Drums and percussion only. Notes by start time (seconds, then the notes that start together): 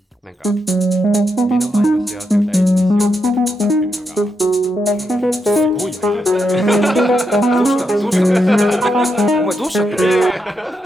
0.44 shaker
0.68 shaker
0.81 shaker
0.91 shaker
1.14 shaker
1.27 shaker
1.38 shaker
1.61 shaker
1.74 shaker
1.84 shaker
2.07 shaker
2.20 shaker
2.30 shaker
2.54 shaker
2.67 shaker
2.77 shaker
3.00 shaker
3.13 shaker
3.24 shaker
3.47 shaker
3.60 shaker
3.70 shaker
3.93 shaker
4.06 shaker
4.16 shaker
4.40 shaker
4.53 shaker
4.63 shaker
4.86 shaker
4.99 shaker
5.09 shaker
5.33 shaker
5.46 shaker
5.56 shaker
5.79 shaker
5.92 shaker
6.02 shaker
6.26 shaker
6.39 shaker
6.49 shaker
6.72 shaker
6.85 shaker
6.96 shaker
7.19 shaker
7.32 shaker
7.42 shaker
7.65 shaker
7.78 shaker
7.89 shaker
8.12 shaker
8.25 shaker
8.35 shaker
8.58 shaker
8.71 shaker
8.81 shaker
9.05 shaker
9.18 shaker
9.28 shaker
9.51 shaker
9.64 shaker
9.75 shaker
9.98 shaker
10.11 shaker
10.21 shaker